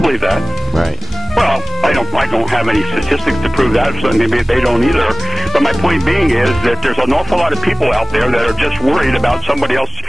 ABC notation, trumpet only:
X:1
M:4/4
L:1/8
Q:"Swing" 1/4=220
K:F
V:1 name="Trumpet"
z d2 c2 z3 | f _e d _d c2 B _A | A D F A B A G E- | E4 z4 |
z c B _A =A B c _d | d B G A B G G F- | F E2 z G F E _G- | _G _A =A2 ^G F E D- |
D C2 z E D C D |]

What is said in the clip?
believe that. Right. Well, I don't. I don't have any statistics to prove that. So maybe they don't either. But my point being is that there's an awful lot of people out there that are just worried about somebody else